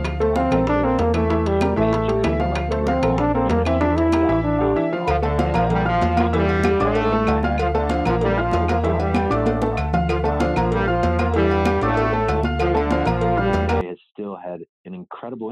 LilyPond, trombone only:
\new Staff \with { instrumentName = "Trombone" } { \time 4/4 \key d \minor \tempo 4 = 191 r8 a8 c'4 d'8 c'8 bes8 a8~ | a8 g4 a2 r8 | r16. bes32 a8 c'4 d'8 c'8 bes8 c'8 | d'8 e'4. d'4. r8 |
r1 | r1 | r1 | r1 |
r1 | r1 | r1 | }